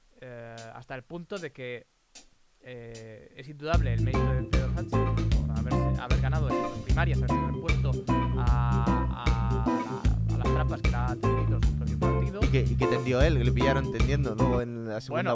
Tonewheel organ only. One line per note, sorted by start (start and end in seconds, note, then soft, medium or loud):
3.98 4.05 A2 medium
3.98 4.05 E3 medium
4.14 4.24 A3 medium
4.14 4.24 C4 medium
4.14 4.24 G4 medium
4.39 4.44 A2 medium
4.39 4.45 E3 medium
4.78 4.84 A2 medium
4.78 4.84 E3 medium
4.92 5.02 A3 medium
4.92 5.03 C4 medium
4.92 5.03 G4 medium
5.17 5.23 A2 medium
5.17 5.23 E3 medium
5.56 5.63 D2 medium
5.56 5.62 A2 medium
5.71 5.81 C4 medium
5.71 5.82 D4 medium
5.71 5.82 F4 medium
6.35 6.41 D2 soft
6.35 6.42 A2 medium
6.51 6.60 C4 medium
6.51 6.60 D4 medium
6.51 6.61 F4 medium
6.75 6.81 D2 medium
6.75 6.81 A2 medium
7.15 7.21 C3 medium
7.15 7.21 G3 medium
7.30 7.39 B3 medium
7.30 7.40 C4 medium
7.30 7.40 E4 medium
7.54 7.60 C3 medium
7.54 7.60 G3 medium
7.93 7.99 C3 medium
7.93 7.99 G3 medium
8.08 8.18 B3 medium
8.08 8.18 C4 medium
8.08 8.18 E4 medium
8.33 8.39 C3 medium
8.33 8.39 G3 medium
8.72 8.78 C3 medium
8.72 8.78 G3 medium
8.86 8.97 B3 medium
8.86 8.97 C4 medium
8.86 8.97 E4 medium
9.50 9.57 C3 medium
9.50 9.57 G3 medium
9.65 9.76 B3 medium
9.65 9.76 C4 medium
9.65 9.76 E4 medium
9.89 9.96 C3 medium
9.89 9.96 G3 medium
10.29 10.35 A2 medium
10.29 10.35 E3 medium
10.44 10.54 A3 medium
10.44 10.54 C4 medium
10.44 10.55 G4 medium
10.68 10.75 A2 medium
10.68 10.75 E3 medium
11.08 11.14 A2 medium
11.08 11.14 E3 medium
11.23 11.33 A3 medium
11.23 11.33 C4 medium
11.23 11.33 G4 medium
11.47 11.54 A2 medium
11.47 11.54 E3 medium
11.87 11.94 D2 medium
11.87 11.93 A2 medium
12.02 12.12 C4 medium
12.02 12.13 D4 medium
12.02 12.13 F4 medium
12.65 12.72 D2 medium
12.65 12.72 A2 medium
12.81 12.91 C4 medium
12.81 12.91 D4 medium
12.81 12.92 F4 medium
13.05 13.12 D2 medium
13.05 13.11 A2 medium
13.45 13.51 C3 medium
13.45 13.51 G3 medium
13.60 13.70 B3 medium
13.60 13.70 C4 medium
13.60 13.70 E4 medium
13.85 13.91 C3 medium
13.85 13.91 G3 medium
14.24 14.30 C3 medium
14.24 14.30 G3 medium
14.39 14.49 B3 medium
14.39 14.49 C4 medium
14.39 14.49 E4 medium